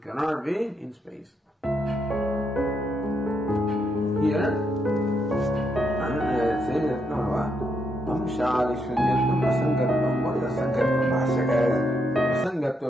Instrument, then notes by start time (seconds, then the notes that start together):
grand piano
1.64 C#2 E5
2.10 G#3 G#4 C#5
2.56 C#4 G#4 B4
3.03 G#3 G#4
3.26 A4
3.48 G#2 G#4
3.95 G#3 G#4
4.16 A4
4.40 C#4 G#4
4.85 G#3 G#4 B4
5.31 C#2 C#5
5.76 A3 F#4 D#5
6.20 D#4 F#4 F#5
6.67 A3 F#4
7.14 C#2
7.60 A3 F#4
8.07 D#4 F#4
8.54 A3 F#4
8.97 C2 G#5
9.42 A3 F#4 E5
9.89 D#4 F#4 D#5
10.35 A3 F#4
10.57 C#5
10.76 C#5
10.81 C3 C5
11.28 A3 F#4
11.49 C#5
11.71 D#4 F#4
12.16 A3 F#4 D#5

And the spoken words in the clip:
cannot be in space. Here, uh, says Ratnava, Amshadi Shunyatvam Asangatvam. What is Asangatvam? Bhashyaka is असंगत्व